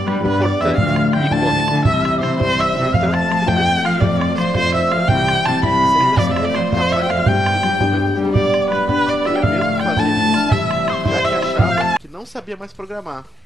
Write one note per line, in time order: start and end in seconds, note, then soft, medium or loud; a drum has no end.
0.00 0.44 D5 medium
0.00 0.33 E5 medium
0.05 0.23 G3 medium
0.05 0.21 G3 loud
0.05 0.23 B3 medium
0.05 0.22 D4 medium
0.05 0.22 G4 medium
0.05 0.22 B4 medium
0.05 0.24 B4 medium
0.05 0.23 B5 medium
0.05 bodhran medium
0.22 0.56 G2 loud
0.22 0.61 G3 medium
0.22 0.61 B3 medium
0.22 0.60 D4 medium
0.22 0.58 G4 medium
0.22 0.43 B4 medium
0.22 2.28 B4 medium
0.22 0.45 B5 medium
0.22 bodhran medium
0.42 0.62 D5 medium
0.42 2.29 D5 medium
0.42 0.62 D6 medium
0.42 bodhran soft
0.59 0.75 E2 loud
0.59 0.78 B3 medium
0.59 0.78 D4 medium
0.59 0.77 G4 medium
0.59 0.76 E5 medium
0.59 0.83 E5 medium
0.59 0.78 E6 medium
0.59 bodhran soft
0.76 1.14 D2 medium
0.76 1.10 D2 loud
0.76 1.14 A2 medium
0.76 1.12 F3 medium
0.76 1.14 A3 medium
0.76 1.14 D4 medium
0.76 1.11 F5 medium
0.76 0.90 F5 medium
0.76 1.15 F6 medium
0.76 bodhran medium
0.90 1.03 F5 medium
0.96 bodhran medium
1.03 1.91 F5 medium
1.13 1.30 D3 medium
1.13 1.31 F3 medium
1.13 1.30 A3 medium
1.13 1.30 D4 medium
1.13 1.29 E4 medium
1.13 2.69 G5 medium
1.13 1.34 G5 medium
1.13 1.34 G6 medium
1.13 bodhran medium
1.31 1.69 D2 medium
1.31 1.64 D2 medium
1.31 1.68 A2 medium
1.31 1.68 F3 medium
1.31 1.68 A3 medium
1.31 1.68 D4 medium
1.31 1.67 E4 medium
1.31 2.76 A5 medium
1.31 1.84 A5 loud
1.31 1.86 A6 medium
1.31 bodhran medium
1.52 bodhran soft
1.68 1.84 D3 loud
1.68 1.85 F3 soft
1.68 1.85 A3 soft
1.68 1.85 D4 medium
1.68 1.85 E4 medium
1.68 bodhran medium
1.84 2.18 C2 medium
1.84 2.22 C3 medium
1.84 2.20 E3 medium
1.84 2.21 G3 medium
1.84 2.23 C4 medium
1.84 2.22 E4 medium
1.84 2.59 E5 medium
1.84 2.19 E5 medium
1.84 2.04 E6 medium
1.84 bodhran medium
2.02 2.20 E6 medium
2.02 2.07 F6 medium
2.02 bodhran medium
2.18 2.39 E3 medium
2.18 2.38 G3 medium
2.18 2.38 C5 medium
2.18 2.39 C5 medium
2.18 2.23 D6 medium
2.18 2.35 E6 medium
2.23 2.38 C3 medium
2.23 2.39 C4 medium
2.23 2.38 E4 medium
2.23 bodhran medium
2.35 2.74 E4 medium
2.35 4.36 C5 medium
2.35 2.41 B5 medium
2.39 2.73 C2 medium
2.39 2.77 C3 medium
2.39 2.76 E3 medium
2.39 2.76 G3 medium
2.39 2.76 C4 medium
2.39 2.62 C5 loud
2.39 2.61 C6 medium
2.39 bodhran medium
2.59 3.00 E5 loud
2.59 2.95 E5 loud
2.59 2.94 E6 loud
2.59 bodhran soft
2.75 2.92 C3 loud
2.75 2.93 G3 soft
2.75 2.94 C4 soft
2.75 2.93 E4 medium
2.93 3.26 F2 loud
2.93 3.28 F3 medium
2.93 3.29 A3 medium
2.93 3.30 C4 medium
2.93 3.30 F4 medium
2.93 3.83 F5 loud
2.93 3.15 F5 medium
2.93 3.14 F6 medium
2.93 bodhran medium
3.13 4.58 A5 medium
3.13 3.49 A5 loud
3.13 3.41 A6 loud
3.13 bodhran medium
3.29 3.46 F3 medium
3.29 3.46 A3 medium
3.29 3.46 C4 medium
3.29 3.45 F4 medium
3.29 bodhran medium
3.41 3.50 A6 medium
3.46 3.80 F2 loud
3.46 3.84 F3 medium
3.46 3.84 A3 medium
3.46 3.85 C4 medium
3.46 3.82 F4 medium
3.46 3.88 G5 loud
3.46 5.03 G5 loud
3.46 3.87 G6 medium
3.46 bodhran loud
3.67 bodhran soft
3.83 3.99 F3 loud
3.83 4.00 A3 soft
3.83 4.01 C4 medium
3.83 4.01 F4 medium
3.83 4.80 F5 medium
3.83 4.02 F5 loud
3.83 4.01 F6 medium
3.83 bodhran medium
4.00 4.33 F2 loud
4.00 4.36 F3 medium
4.00 4.37 A3 medium
4.00 4.39 C4 medium
4.00 4.39 F4 medium
4.00 4.19 D5 medium
4.00 4.37 D5 medium
4.00 4.36 D6 medium
4.00 bodhran medium
4.20 6.04 D5 medium
4.20 bodhran medium
4.37 4.55 F3 medium
4.37 4.53 F3 medium
4.37 4.55 A3 medium
4.37 4.55 C4 medium
4.37 4.54 F4 medium
4.37 4.54 C5 medium
4.37 4.55 C6 medium
4.37 bodhran medium
4.54 4.88 F2 loud
4.54 4.93 F3 medium
4.54 4.93 A3 medium
4.54 4.93 C4 medium
4.54 4.91 F4 medium
4.54 5.69 C5 medium
4.54 4.74 C5 loud
4.54 4.73 C6 medium
4.54 bodhran medium
4.74 4.97 E5 medium
4.74 4.93 E5 medium
4.74 4.95 E6 loud
4.74 bodhran soft
4.91 5.07 F3 loud
4.91 5.10 A3 soft
4.91 5.10 C4 soft
4.91 5.10 F4 medium
4.91 5.10 F5 loud
4.91 6.58 F5 medium
4.91 5.11 F6 medium
4.91 bodhran medium
5.07 5.41 C2 loud
5.07 5.47 C3 medium
5.07 5.45 E3 medium
5.07 5.46 G3 medium
5.07 6.63 G5 loud
5.07 5.47 G5 loud
5.07 5.50 G6 medium
5.07 bodhran medium
5.12 5.47 C4 medium
5.12 5.48 E4 medium
5.28 bodhran medium
5.45 5.61 C3 medium
5.45 5.64 E3 medium
5.45 5.64 G3 medium
5.45 5.64 C4 medium
5.45 5.63 E4 medium
5.45 6.90 A5 medium
5.45 5.63 A5 loud
5.45 5.68 A6 medium
5.45 bodhran medium
5.63 5.96 C2 medium
5.63 6.02 C3 medium
5.63 6.02 E3 medium
5.63 6.01 G3 medium
5.63 6.01 C4 medium
5.63 6.00 E4 medium
5.63 6.78 B5 loud
5.63 6.20 B5 loud
5.63 6.18 B6 medium
5.63 bodhran medium
5.84 bodhran soft
6.00 6.15 C3 loud
6.00 6.18 G3 soft
6.00 6.17 C4 medium
6.00 6.18 E4 medium
6.00 bodhran medium
6.16 6.50 F2 loud
6.16 6.54 F3 medium
6.16 6.55 A3 medium
6.16 6.55 C4 medium
6.16 6.55 F4 medium
6.16 6.42 D5 loud
6.16 6.33 D5 loud
6.16 6.30 D6 medium
6.16 bodhran medium
6.31 6.46 E5 loud
6.36 bodhran medium
6.43 8.27 D5 medium
6.43 6.57 D5 loud
6.54 6.70 F3 medium
6.54 6.73 F3 medium
6.54 6.72 A3 medium
6.54 6.72 C4 medium
6.54 6.71 F4 medium
6.54 6.72 C5 medium
6.54 6.71 C6 medium
6.54 bodhran medium
6.72 7.04 F2 medium
6.72 7.10 F3 medium
6.72 7.08 A3 medium
6.72 7.09 C4 medium
6.72 7.06 F4 medium
6.72 8.70 C5 medium
6.72 6.94 C5 loud
6.72 6.95 C6 medium
6.72 bodhran medium
6.91 7.15 E5 loud
6.91 7.02 E5 loud
6.91 7.08 E6 medium
6.91 bodhran soft
7.03 7.11 G5 medium
7.07 7.24 F2 loud
7.07 7.27 A3 medium
7.07 7.26 C4 soft
7.07 7.26 F4 medium
7.07 8.76 F5 medium
7.07 7.29 F5 loud
7.07 7.28 F6 medium
7.07 bodhran medium
7.26 7.58 G2 loud
7.26 7.61 G3 medium
7.26 7.62 B3 medium
7.26 7.64 D4 medium
7.26 7.64 G4 medium
7.26 8.83 G5 medium
7.26 8.18 G5 loud
7.26 8.17 G6 medium
7.26 bodhran loud
7.46 bodhran medium
7.62 7.80 G3 medium
7.62 7.78 G3 medium
7.62 7.80 B3 medium
7.62 7.80 D4 medium
7.62 7.79 G4 medium
7.62 bodhran medium
7.80 8.12 G2 medium
7.80 8.18 G3 medium
7.80 8.18 B3 medium
7.80 8.17 D4 medium
7.80 8.15 G4 medium
7.80 bodhran medium
8.00 bodhran soft
8.16 8.33 G3 medium
8.16 8.34 B3 medium
8.16 8.34 D4 medium
8.16 8.34 G4 medium
8.34 8.69 G3 medium
8.34 8.70 B3 medium
8.34 8.71 D4 medium
8.34 8.71 G4 loud
8.34 8.68 D5 medium
8.34 9.08 D5 medium
8.34 8.72 D6 medium
8.34 bodhran medium
8.54 bodhran medium
8.70 8.87 G3 medium
8.70 8.87 B3 medium
8.70 8.86 D4 medium
8.70 8.86 G4 medium
8.70 8.87 B4 medium
8.70 8.88 B4 medium
8.70 8.88 B5 medium
8.70 bodhran medium
8.88 9.25 G3 medium
8.88 9.25 B3 medium
8.88 9.25 D4 medium
8.88 9.24 G4 medium
8.88 10.94 B4 medium
8.88 9.10 B4 loud
8.88 9.08 B5 medium
8.88 bodhran medium
9.07 10.93 D5 medium
9.07 9.28 D5 medium
9.07 9.27 D6 medium
9.07 bodhran soft
9.25 9.44 B3 soft
9.25 9.43 D4 medium
9.25 9.43 G4 medium
9.25 9.48 E5 medium
9.25 9.37 E5 medium
9.25 9.45 E6 medium
9.25 bodhran soft
9.35 9.44 G5 medium
9.42 9.80 D2 medium
9.42 9.80 A2 medium
9.42 9.79 F3 medium
9.42 9.80 A3 medium
9.42 9.80 D4 medium
9.42 9.61 F5 medium
9.42 9.82 F5 medium
9.42 9.80 F6 medium
9.42 bodhran medium
9.61 10.55 F5 medium
9.61 bodhran medium
9.77 9.97 F3 medium
9.77 9.97 A3 medium
9.77 11.33 G5 medium
9.77 10.01 G5 loud
9.77 10.00 G6 medium
9.77 bodhran medium
9.82 9.97 D4 medium
9.82 9.96 E4 medium
9.97 10.35 D2 medium
9.97 10.35 A2 medium
9.97 10.34 F3 medium
9.97 10.34 A3 medium
9.97 10.33 D4 medium
9.97 10.32 E4 medium
9.97 11.42 A5 medium
9.97 10.53 A5 loud
9.97 10.35 A6 loud
9.97 bodhran medium
10.17 bodhran soft
10.33 10.51 F3 medium
10.33 10.51 A3 soft
10.33 10.51 D4 medium
10.33 10.51 E4 soft
10.33 10.55 F6 medium
10.33 bodhran medium
10.49 10.88 C3 medium
10.49 10.86 E3 medium
10.49 10.88 G3 medium
10.49 10.89 C4 medium
10.49 10.89 E4 loud
10.49 11.24 E5 loud
10.49 10.91 E5 loud
10.49 bodhran medium
10.53 10.88 E6 medium
10.71 bodhran medium
10.87 11.05 E3 medium
10.87 11.06 G3 medium
10.87 11.05 C4 medium
10.87 11.04 E4 medium
10.87 11.05 C5 medium
10.87 11.05 C6 medium
10.87 bodhran medium
11.04 11.43 C3 medium
11.04 11.43 E3 medium
11.04 11.43 G3 medium
11.04 11.43 C4 medium
11.04 11.41 E4 medium
11.04 11.97 C5 medium
11.04 11.26 C5 loud
11.04 11.27 C6 medium
11.04 bodhran medium
11.24 11.41 E5 loud
11.24 11.60 E5 medium
11.24 11.42 E6 medium
11.24 bodhran soft
11.41 11.60 G3 medium
11.41 11.60 C4 medium
11.41 11.60 E4 medium
11.41 11.65 E5 medium
11.41 11.60 E6 medium
11.41 bodhran medium
11.59 11.95 F3 medium
11.59 11.96 A3 medium
11.59 11.97 C4 medium
11.59 11.97 F4 medium
11.59 11.97 F5 loud
11.59 11.82 F5 loud
11.59 11.70 F6 medium
11.59 bodhran loud
11.71 11.78 G6 medium
11.77 11.97 A5 medium
11.77 11.97 A5 loud
11.77 11.97 A6 loud
11.77 bodhran medium